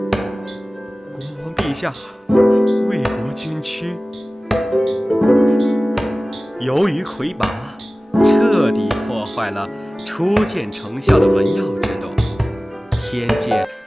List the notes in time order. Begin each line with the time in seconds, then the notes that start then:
Already playing: G3 D4 E4 F#4 B4
0.13 cajon slap
0.48 cajon slap, tambourine
0.88 cajon slap
1.21 cajon slap, tambourine
1.59 cajon slap
1.94 cajon slap, tambourine
2.29 A3 C4 E4, cajon slap
2.35 G4 B4
2.67 cajon slap, tambourine
3.05 cajon slap
3.40 cajon slap, tambourine
3.81 cajon slap
4.13 cajon slap, tambourine
4.51 B4 E5, cajon slap
4.72 G4 C5
4.87 cajon slap, tambourine
5.10 E4 A4
5.21 A3 C#4 D4, cajon slap
5.26 F#4 B4
5.60 cajon slap, tambourine
5.97 cajon slap
6.33 cajon slap, tambourine
6.72 cajon slap
7.06 cajon slap, tambourine
7.43 cajon slap
7.79 cajon slap, tambourine
8.14 A3 C#4 E4, cajon slap
8.19 F#4 G#4
8.52 cajon slap, tambourine
8.91 cajon slap
9.25 cajon slap, tambourine
9.66 cajon slap
9.99 cajon slap, tambourine
10.36 cajon slap
10.72 tambourine
11.07 G3 D4 E4, cajon bass
11.12 F#4 A#4
11.21 B4
11.46 cajon slap, tambourine
11.83 cajon slap
12.18 cajon bass, tambourine
12.39 cajon bass
12.58 cajon slap
12.92 cajon bass, tambourine
13.29 A4 D5, cajon slap
13.51 C#5 F#5